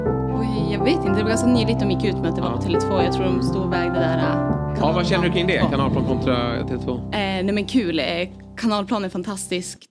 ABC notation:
X:1
M:3/4
L:1/8
Q:1/4=113
K:C
V:1 name="Grand piano"
A3 G F E- | E4 z A | G3 F E D- | D4 z2 |
[C,,G,,E,G,C]6- | [C,,G,,E,G,C]6 |]
V:2 name="Grand piano" clef=bass
C,, C E, C G,, C | C,, C G, C G,, C | C,, C F, C C, C | D,, A, F, A, A,, A, |
z6 | z6 |]